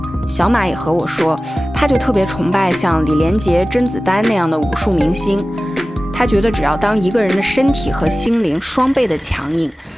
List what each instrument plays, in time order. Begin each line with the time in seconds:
Already playing: tine electric piano C3 C4 D#4 D#5, analog synth pad D#3 C4 D#4 G4, synth pluck D#5, impact
0.03 808-style bass D#2, synth bell D#6, closed hi-hat
0.14 808-style bass C2
0.23 808-style bass C2, closed hi-hat
0.29 closed hi-hat
0.36 closed hi-hat
0.42 808-style bass C2, synth bell G5, closed hi-hat
0.61 synth bell G5, closed hi-hat
0.80 closed hi-hat
0.99 closed hi-hat
1.19 snare, clap, closed hi-hat
1.29 synth bell G#5
1.38 closed hi-hat
1.48 synth bell G5
1.56 808-style bass C2, synth bell F5, closed hi-hat
1.76 808-style bass C2, synth bell G5, closed hi-hat
1.82 closed hi-hat
1.89 tine electric piano C3, closed hi-hat
1.93 808-style bass C2, tine electric piano C4 D#4, synth pluck C5, synth bell G5, closed hi-hat
1.99 tine electric piano D#5
2.14 synth bell B5, closed hi-hat
2.33 closed hi-hat
2.52 synth pluck D#5, synth bell C6, closed hi-hat
2.71 snare, clap, closed hi-hat
2.90 808-style bass C2, synth bell D6, closed hi-hat
3.10 synth bell D#6, closed hi-hat
3.20 808-style bass C2
3.29 808-style bass C2, closed hi-hat
3.35 closed hi-hat
3.42 closed hi-hat
3.48 808-style bass C2, synth bell G5, closed hi-hat
3.67 synth bell G5, closed hi-hat
3.73 closed hi-hat
3.80 closed hi-hat
3.86 closed hi-hat
4.05 open hi-hat
4.24 snare, clap, closed hi-hat
4.35 synth bell G#5
4.43 closed hi-hat
4.53 synth bell G5
4.62 808-style bass C2, synth bell F5, closed hi-hat
4.73 cross-stick
4.82 808-style bass C2, synth pluck D5, synth bell G5, closed hi-hat, open hi-hat
4.92 closed hi-hat
4.97 tine electric piano F3 C4, synth bell G#5
5.01 808-style bass F1, analog synth pad G#3 C4 F4, tine electric piano D#4, synth pluck C5, closed hi-hat
5.05 tine electric piano G#4
5.20 synth bell B5, closed hi-hat
5.39 closed hi-hat
5.58 synth pluck D#5, synth bell C6, closed hi-hat
5.77 808-style bass F2, snare, clap, closed hi-hat
5.96 808-style bass F1, synth bell D6, closed hi-hat
6.15 808-style bass G#1, synth bell D#6, closed hi-hat
6.25 808-style bass F1
6.34 808-style bass F1, closed hi-hat
6.41 closed hi-hat
6.47 closed hi-hat
6.54 808-style bass F1, synth bell G5, closed hi-hat
6.72 synth bell G5, closed hi-hat
6.92 closed hi-hat
7.11 closed hi-hat
7.30 snare, clap, closed hi-hat
7.40 synth bell G#5
7.49 closed hi-hat
7.59 synth bell G5
7.68 808-style bass F1, synth bell F5, closed hi-hat
7.87 808-style bass F1, synth bell G5, closed hi-hat
7.94 closed hi-hat
8.00 tine electric piano G3, closed hi-hat
8.06 808-style bass G1, analog synth pad D3 G3 B3, tine electric piano D4 F4, synth pluck D5, synth bell G5, closed hi-hat
8.11 tine electric piano B4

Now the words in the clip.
小马也和我说，他就特别崇拜像李连杰、甄子丹那样的武术明星。他觉得只要当一个人的身体和心灵双倍的强硬，